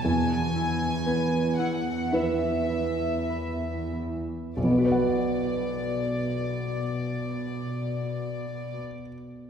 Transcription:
X:1
M:4/4
L:1/8
Q:1/4=48
K:Bm
V:1 name="Violin section"
^g3 f e3 z | d8 |]
V:2 name="Harp"
[E,B,B] E B E B, E B E | [B,,B,FBf]8 |]
V:3 name="Felt piano"
E,,2 B,2 [EB]4 | [B,,,B,,B,FBf]8 |]
V:4 name="Cello section" clef=bass
E,,8 | B,,8 |]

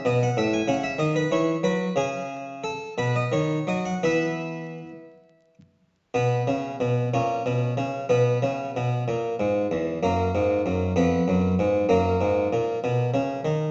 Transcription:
X:1
M:6/8
L:1/16
Q:3/8=62
K:E
V:1 name="Harpsichord"
d f e g f e d B c2 B2 | G4 A2 B d c2 d f | e8- e2 z2 | [K:F#mix] B,6 C6 |
B,12 | A,6 _C6 | A,12 |]
V:2 name="Harpsichord" clef=bass
B,,2 A,,2 C,2 D,2 E,2 F,2 | C,6 B,,2 D,2 F,2 | [E,B,E]6 z6 | [K:F#mix] B,,2 C,2 B,,2 A,,2 B,,2 C,2 |
B,,2 C,2 B,,2 A,,2 G,,2 E,,2 | F,,2 G,,2 F,,2 =F,,2 ^F,,2 _A,,2 | F,,2 G,,2 A,,2 B,,2 C,2 D,2 |]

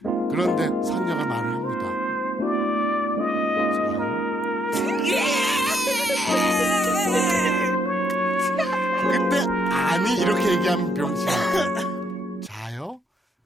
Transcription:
X:1
M:4/4
L:1/8
Q:"Swing 16ths" 1/4=77
K:Ebdor
V:1 name="Muted trumpet"
z2 B2 c2 =d2 | e2 B4- B z | e2 c2 d2 c2 | B2 c z d3 z |]
V:2 name="Tine electric piano"
[A,B,CEF] [A,B,CEF]4 z [=A,=B,=D=E^F]2 | [A,B,DEF] [A,B,DEF]3 [A,B,DEG]4 | [G,B,DEF]2 [G,B,DEG]4 z [G,B,DFA]- | [G,B,DFA]2 [G,B,DFA]4 z2 |]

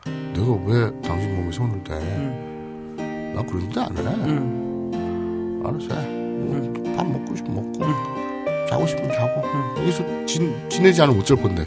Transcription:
X:1
M:6/8
L:1/8
Q:3/8=62
K:Cdor
V:1 name="Clean electric guitar"
z6 | z6 | z6 | z6 |
c2 d2 e c | B4- B z |]
V:2 name="Steel-string acoustic guitar"
[C,E,CDG]3 [C,E,CDG]3 | [E,B,EG]3 [E,B,EG]3 | [F,,C,F,A,CF]3 [F,,C,F,A,CF]3 | [B,,F,B,DF]3 [B,,F,B,DF]3 |
[C,E,CDG] [CDG] [E,CDG] [C,E,CDG] [E,CG] [CDG] | [E,B,EG] [B,EG] [E,B,EG] [E,B,EG] [E,B,EG] [B,EG] |]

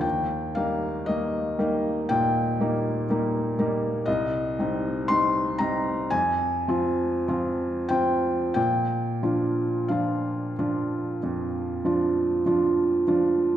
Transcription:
X:1
M:4/4
L:1/8
Q:1/4=57
K:Eblyd
V:1 name="Felt piano"
g f e2 g4 | [K:Bbmix] e2 c' b a3 g | g2 f4 z2 |]
V:2 name="Felt piano"
E,, [G,B,E] [G,B,E] [G,B,E] B,, [G,B,E] [G,B,E] [G,B,E] | [K:Bbmix] C,, [G,CE] [G,CE] [G,CE] F,, [F,CF] [F,CF] [F,CF] | B,, [F,DF] [F,DF] [F,DF] F,, [F,DF] [F,DF] [F,DF] |]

